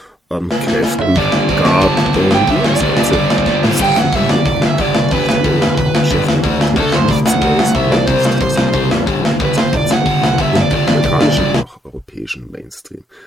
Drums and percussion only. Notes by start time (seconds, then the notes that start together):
0.51 snare
0.67 snare
0.83 snare
0.99 mid tom
1.15 kick, open hi-hat
1.32 snare
1.49 kick, open hi-hat
1.65 snare
1.81 kick, open hi-hat
1.97 snare
2.06 kick
2.13 kick, open hi-hat
2.31 snare
2.47 kick, open hi-hat
2.64 snare
2.80 kick, open hi-hat
2.97 snare
3.13 kick, open hi-hat
3.30 snare
3.38 kick
3.46 kick, snare
3.63 snare
3.79 kick, crash
3.96 snare
4.13 kick, open hi-hat
4.29 snare
4.46 kick, open hi-hat
4.62 snare
4.78 kick, open hi-hat
4.95 snare
5.11 kick, open hi-hat
5.29 snare
5.44 kick, open hi-hat
5.62 snare
5.77 kick, open hi-hat
5.95 snare
6.11 kick, open hi-hat
6.28 snare
6.44 kick, open hi-hat
6.61 snare
6.76 kick, open hi-hat
6.92 snare
7.08 kick, open hi-hat
7.26 snare
7.41 kick, open hi-hat
7.59 snare
7.75 kick, open hi-hat
7.92 snare
8.07 kick, open hi-hat
8.25 snare
8.40 kick, open hi-hat
8.57 snare
8.73 kick, open hi-hat
8.91 snare
9.07 kick, open hi-hat
9.25 snare
9.40 kick, open hi-hat
9.58 snare
9.73 kick, open hi-hat
9.91 snare
10.06 kick, open hi-hat
10.24 snare
10.38 kick, open hi-hat
10.55 snare
10.70 kick, open hi-hat
10.88 snare
11.03 kick, open hi-hat
11.21 snare
11.37 kick, open hi-hat
11.54 snare